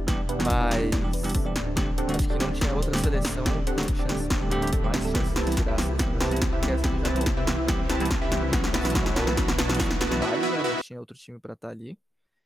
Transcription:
Already playing: E1, riser
0.07 E3 G3 B3 D4 E4 G4 D5, kick, snare, closed hi-hat
0.29 B3 D4 E4 G4 B4 F#5, closed hi-hat
0.39 E3 G3 B3 D4 F#4, snare, closed hi-hat
0.45 closed hi-hat
0.50 D4, kick, closed hi-hat
0.61 B3 D4 E4 G4 D5
0.70 E3 G3 B3 D4 G4, snare, closed hi-hat
0.82 D4
0.92 B3 D4 E4 G4 D5, kick, snare, closed hi-hat
1.02 E3 G3 B3 D4 G4
1.13 B4, closed hi-hat
1.23 E3 G3 B3 D4 G4, closed hi-hat
1.29 closed hi-hat
1.34 C4 D4 G4 A4 E5, kick, closed hi-hat
1.44 E3 G3 B3 D4 G4 D5
1.56 D1, snare, closed hi-hat
1.67 D4
1.76 D3 G3 A3 C4 D4 G4 A4 D5, kick, snare, closed hi-hat
1.98 C4 D4 G4 A4 C5 F#5, closed hi-hat
2.08 D3 G3 A3 C4 F#4, closed hi-hat
2.14 closed hi-hat
2.19 D4, kick, closed hi-hat
2.30 C4 D4 G4 A4 D5
2.39 D3 G3 A3 C4 G4, snare, closed hi-hat
2.51 D4
2.61 C4 D4 G4 A4 D5, kick, snare, closed hi-hat
2.71 D3 G3 A3 C4 G4
2.82 C5, closed hi-hat
2.92 D3 G3 A3 C4 G4, snare, closed hi-hat
2.98 closed hi-hat
3.04 C4 D4 G4 A4 E5, kick, closed hi-hat
3.14 D3 G3 A3 C4 G4 D5
3.25 snare, closed hi-hat
3.36 D4
3.45 D3 G3 A3 C4 D4 G4 A4 D5, kick, snare, closed hi-hat
3.67 C4 D4 G4 A4 C5 F#5, closed hi-hat
3.77 D3 G3 A3 C4 F#4, snare, closed hi-hat
3.83 closed hi-hat
3.88 D4, kick, closed hi-hat
3.99 C4 D4 G4 A4 D5
4.08 D3 G3 A3 C4 G4, snare, closed hi-hat
4.20 D4
4.30 C4 D4 G4 A4 D5, kick, snare, closed hi-hat
4.40 D3 G3 A3 C4 G4
4.50 D3 G3 A3 C4 G4, closed hi-hat
4.61 D3 G3 A3 C4 G4, closed hi-hat
4.67 closed hi-hat
4.73 C4 D4 G4 A4 E5, kick, closed hi-hat
4.82 D3 G3 A3 C4 G4 C5
4.94 snare, closed hi-hat
5.05 A4
5.14 C2 E3 G3 B3 C4 E4 G4 B4 E5, kick, snare, closed hi-hat
5.36 C4 E4 G4 B4 C5 A5, snare, closed hi-hat
5.46 E3 G3 B3 C4 E4, closed hi-hat
5.52 closed hi-hat
5.57 E4, kick, snare, closed hi-hat
5.68 C4 E4 G4 B4 E5
5.77 E3 G3 B3 C4 G4, snare, closed hi-hat
5.89 E4
5.98 E3 G3 B3 C4 E4 G4 B4 E5, kick, snare, closed hi-hat
6.20 C4 E4 G4 B4 C5 A5, snare, closed hi-hat
6.30 E3 G3 B3 C4 E4, closed hi-hat
6.36 closed hi-hat
6.42 E4, kick, snare, closed hi-hat
6.53 C4 E4 G4 B4 E5
6.62 E3 G3 B3 C4 G4, snare, closed hi-hat
6.74 E4
6.83 E3 G3 B3 C4 E4 G4 B4 E5, kick, snare, closed hi-hat
7.05 C4 E4 G4 B4 C5 A5, snare, closed hi-hat
7.15 E3 G3 B3 C4 E4, closed hi-hat
7.21 closed hi-hat
7.26 E4, kick, snare, closed hi-hat
7.37 C4 E4 G4 B4 E5
7.46 E3 G3 B3 C4 G4, snare, closed hi-hat
7.58 E4
7.67 E3 G3 B3 C4 E4 G4 B4 E5, kick, snare, closed hi-hat
7.90 C4 E4 G4 B4 C5 A5, snare, closed hi-hat
7.99 E3 G3 B3 C4 E4, closed hi-hat
8.05 closed hi-hat
8.11 E4, kick, snare, closed hi-hat
8.22 C4 E4 G4 B4 E5
8.31 E3 G3 B3 C4 G4, snare, closed hi-hat
8.43 E4
8.52 B1 E3 F#3 B3 E4 F#4 B4 E5, kick, snare, closed hi-hat
8.64 snare
8.74 B3 E4 F#4 B4 A5, snare, closed hi-hat
8.84 E3 F#3 B3 E4, snare, closed hi-hat
8.90 E3, closed hi-hat
8.95 F#3 B3 E4 F#4 B4 E5, kick, snare, closed hi-hat
9.06 snare
9.16 B3 E4 F#4 B4 A5, snare, closed hi-hat
9.26 E3 F#3 B3 E4, snare
9.36 E3 F#3 B3 E4 F#4 B4 E5, kick, snare, closed hi-hat
9.48 snare
9.58 B3 E4 F#4 B4 A5, snare, closed hi-hat
9.68 E3 F#3 B3 E4, snare, closed hi-hat
9.75 E3, closed hi-hat
9.79 F#3 B3 E4 F#4 B4 E5, kick, snare, closed hi-hat
9.91 snare
10.01 B3 E4 F#4 B4 A5, snare, closed hi-hat
10.11 E3 F#3 B3 E4, snare
10.22 B3 E4 F#4 B4 E5
10.43 B3 E4 F#4 B4 E5
10.64 B3 E4 F#4 B4 E5

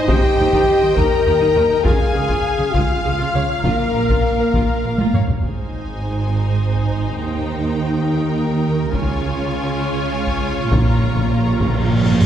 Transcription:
Already playing: C5 D#5
0.08 D#2 D#3 D#4 G4 G5, taiko
0.37 D#2 D#3 G4
0.53 D#3 D#4, taiko
0.82 D#3 G4
0.96 D#2 D#3 D#4 A#4 A#5, taiko
1.26 D#2 D#3 G4
1.41 D#3 D#4
1.55 D#2 D#3 A#4
1.84 C#2 C#3 F4 G#4 F5 G#5, taiko
2.13 C#2 C#3 G#4
2.28 C#3 F4, taiko
2.58 C#3 G#4
2.73 C#2 C#3 F4 F5, taiko
3.04 C#2 C#3 G#4
3.18 C#3 F4
3.34 C#2 C#3 C#5
3.64 A#1 A#2 A#3 F4 A#4, taiko
3.94 A#1 A#2 A#4
4.09 A#2 F4, taiko
4.39 A#2 A#4
4.54 A#1 A#2 F4, taiko
4.84 A#1 A#2 A#4
4.98 A#2 F4, taiko high
5.13 A#1 A#2 C#5, taiko low-mid
5.28 taiko low
5.43 G#1 G#2 C4 D#4 G#4 C5 G#5, taiko
6.74 taiko
7.19 D#2 D#3 A#3 G4 G5
8.06 A#4
8.93 C#2 C#3 C#4 F4 C#5 G#5, taiko
10.27 taiko
10.71 A#1 A#2 A#5, taiko, cymbal swell
10.81 A#2
10.88 A#2
10.95 A#2
11.03 A#2
11.10 A#2
11.16 A#2, taiko
11.24 A#2
11.31 A#2
11.39 A#2
11.47 A#2
11.60 A#2, taiko
11.70 A#2
11.78 A#2
11.85 A#2
11.93 A#2
12.00 A#2
12.06 A#2, taiko low-mid
12.15 A#2
12.21 taiko low-mid

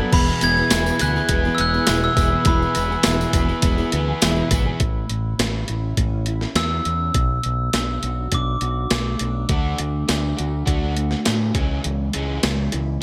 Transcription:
Already playing: F#3 B3 D4 A4 D5 B5
0.00 B3 D4 A4
0.12 E1 E2 B2 E3 B3 E4 G#4 B4 E5 B5, kick, crash, tambourine
0.28 tambourine
0.41 E1 E3 B3 E4 G#4 G#6, closed hi-hat, tambourine
0.57 E3 B3 E4 G#4, tambourine
0.70 E1 E2 B2 E3 B3 E4 G#4, snare, closed hi-hat, tambourine
0.86 E3 B3 E4 G#4, tambourine
0.99 D2 E3 B3 E4 G#4 F#6, closed hi-hat, tambourine
1.14 E3 B3 E4 G#4, tambourine
1.29 E1 B3, kick, closed hi-hat, tambourine
1.44 E3 B3 E4 G#4, tambourine
1.55 B3 E6, closed hi-hat
1.59 E1 F#6
1.73 E3 B3 E4 G#4, tambourine
1.87 E1 E2 B2 E4, snare, closed hi-hat, tambourine
1.89 E3 B3 E4 G#4, tambourine
2.03 E6, tambourine
2.17 E1 E3 B3 E4 G#4, kick, closed hi-hat, tambourine
2.32 E3 B3 E4 G#4
2.45 E1 E2 B2 E3 B3 E4 G#4 B5, kick, closed hi-hat, tambourine
2.62 tambourine
2.75 E1 E3 B3 E4 G#4, closed hi-hat, tambourine
2.90 E3 B3 E4 G#4, tambourine
3.03 E1 E2 E3 E4, snare, closed hi-hat, tambourine
3.06 B2 B3 E4 G#4, tambourine
3.20 E3 B3 E4 G#4, tambourine
3.33 E1 E3 B3 E4 G#4, kick, closed hi-hat, tambourine
3.49 E3 B3 E4 G#4, tambourine
3.62 E1 B3, kick, closed hi-hat, tambourine
3.76 E3 B3 E4 G#4, tambourine
3.92 D2 B3, closed hi-hat, tambourine
4.08 E3 B3 E4 G#4
4.22 E1 E2 B2 E3 B3 E4, snare, closed hi-hat, tambourine
4.26 E4 G#4
4.36 tambourine
4.51 G#1 E3 B3 E4 G#4, kick, closed hi-hat, tambourine
4.66 E3 B3 E4 G#4
4.80 A1 A2, kick, closed hi-hat
5.09 A1, closed hi-hat
5.38 A1 C#4, snare, closed hi-hat, tambourine
5.68 A1 E4, closed hi-hat
5.97 A1 C#4, kick, closed hi-hat
6.26 E4, closed hi-hat
6.41 snare
6.55 E2 B3 E6, snare, closed hi-hat, tambourine
6.85 E2 C#4, closed hi-hat
7.14 B1 B2, kick, closed hi-hat
7.43 B1, closed hi-hat
7.73 B1 D4, snare, closed hi-hat, tambourine
8.03 B1 F#4, closed hi-hat
8.32 B1 D4 D6, kick, closed hi-hat
8.61 B1 F#4, closed hi-hat
8.90 B1 A3, snare, closed hi-hat, tambourine
9.19 B1 D4, closed hi-hat
9.49 D2 D3 A3 D4 F#4, kick, closed hi-hat
9.78 D2 A3 D4, closed hi-hat
10.08 D2 A3 D4, snare, closed hi-hat, tambourine
10.37 D2 A3 D4 F#4, closed hi-hat
10.66 D2 A3 D4 F#4, kick, closed hi-hat
10.95 A3 D4 F#4, closed hi-hat
11.11 snare
11.25 A2 A3 D4, snare, closed hi-hat, tambourine
11.55 C#2 C#3 E3 G#3 C#4, kick, closed hi-hat
11.83 C#2 C#3 E3 G#3, closed hi-hat
12.13 C#2 E3 G#3 C#4, closed hi-hat
12.43 C#2 E3 G#3 C#4, snare, closed hi-hat, tambourine
12.72 C#2 E3 G#3 E4, closed hi-hat

